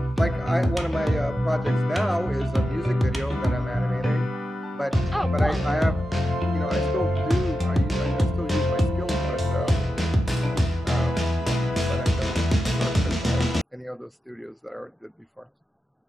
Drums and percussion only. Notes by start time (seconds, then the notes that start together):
0.18 kick
0.63 kick
0.77 finger snap
1.07 kick
1.96 finger snap
2.55 kick
3.01 kick
3.15 finger snap
3.44 kick
4.93 kick, snare
5.39 kick
5.52 snare
5.82 kick
6.12 snare
6.71 snare
7.31 kick, snare, closed hi-hat
7.60 closed hi-hat
7.76 kick
7.90 snare, closed hi-hat
8.20 kick, closed hi-hat
8.49 snare, closed hi-hat
8.79 kick, closed hi-hat
9.09 snare, closed hi-hat
9.39 open hi-hat
9.68 kick, snare, closed hi-hat, tambourine
9.98 snare, closed hi-hat, tambourine
10.14 kick
10.28 snare, closed hi-hat, tambourine
10.57 kick, snare, closed hi-hat, tambourine
10.87 snare, closed hi-hat
11.17 snare, closed hi-hat, tambourine
11.46 snare, closed hi-hat, tambourine
11.76 snare, open hi-hat, tambourine
12.06 kick, snare, closed hi-hat, tambourine
12.22 snare
12.36 snare, closed hi-hat, tambourine
12.51 kick, snare
12.65 snare, closed hi-hat, tambourine
12.81 snare
12.95 kick, snare, closed hi-hat, tambourine
13.11 snare
13.25 snare, closed hi-hat, tambourine
13.41 snare
13.55 snare, closed hi-hat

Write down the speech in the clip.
like I one of my uh, projects now is a music video that I'm animating, but Oh, but cool. I, I have you know I still do I I, I still use my skills, but uh, but I don't work with all any of those studios that I already did before.